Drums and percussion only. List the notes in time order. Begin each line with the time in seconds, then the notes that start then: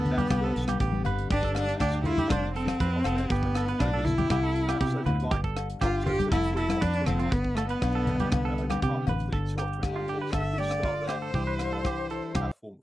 0.05 closed hi-hat, low conga
0.18 closed hi-hat, high conga, low conga
0.30 kick, cross-stick, closed hi-hat, high conga, low agogo
0.56 closed hi-hat
0.68 cross-stick, closed hi-hat, high conga, low agogo
0.80 kick, closed hi-hat
0.92 high conga
1.05 closed hi-hat, low conga, low agogo
1.19 closed hi-hat
1.31 kick, closed hi-hat
1.43 kick
1.55 cross-stick, closed hi-hat, low agogo
1.69 closed hi-hat
1.80 kick, cross-stick, closed hi-hat, low agogo
2.04 closed hi-hat, low conga
2.18 closed hi-hat, high conga, low conga
2.30 kick, cross-stick, closed hi-hat, high conga, low agogo
2.56 closed hi-hat
2.67 cross-stick, closed hi-hat, high conga, low agogo
2.80 kick, closed hi-hat
3.04 cross-stick, closed hi-hat, low agogo
3.18 closed hi-hat
3.30 kick, closed hi-hat
3.43 kick
3.55 cross-stick, closed hi-hat, low agogo
3.68 closed hi-hat
3.80 kick, cross-stick, closed hi-hat, low agogo
4.05 closed hi-hat, low conga
4.18 closed hi-hat, high conga, low conga
4.30 kick, cross-stick, closed hi-hat, high conga, low agogo
4.56 closed hi-hat
4.69 cross-stick, closed hi-hat, low agogo
4.81 kick, closed hi-hat
5.06 closed hi-hat, low conga, low agogo
5.20 closed hi-hat
5.31 kick, closed hi-hat
5.44 kick
5.57 cross-stick, closed hi-hat, low agogo
5.70 closed hi-hat
5.81 kick, cross-stick, closed hi-hat, low agogo
6.07 closed hi-hat, low conga
6.20 closed hi-hat, high conga, low conga
6.32 kick, cross-stick, closed hi-hat, high conga, low agogo
6.57 closed hi-hat
6.69 cross-stick, closed hi-hat, high conga, low agogo
6.82 kick, closed hi-hat
7.06 cross-stick, closed hi-hat, low conga, low agogo
7.20 closed hi-hat
7.32 kick, closed hi-hat
7.44 kick
7.57 cross-stick, closed hi-hat, low agogo
7.69 closed hi-hat
7.82 kick, cross-stick, closed hi-hat, low agogo
8.07 closed hi-hat, low conga
8.20 closed hi-hat, high conga, low conga
8.32 kick, cross-stick, closed hi-hat, high conga, low agogo
8.58 closed hi-hat
8.70 cross-stick, closed hi-hat, high conga, low agogo
8.82 kick, closed hi-hat
9.07 closed hi-hat, low conga, low agogo
9.20 closed hi-hat
9.33 kick
9.58 cross-stick, closed hi-hat, low agogo
9.83 kick, cross-stick, low agogo
10.08 closed hi-hat
10.33 kick, cross-stick, low agogo
10.58 closed hi-hat
10.70 cross-stick, low agogo
10.83 kick
11.07 cross-stick, closed hi-hat, low agogo
11.34 kick
11.59 cross-stick, closed hi-hat, low agogo
11.84 kick, cross-stick, low agogo
12.10 closed hi-hat
12.35 kick, cross-stick, low agogo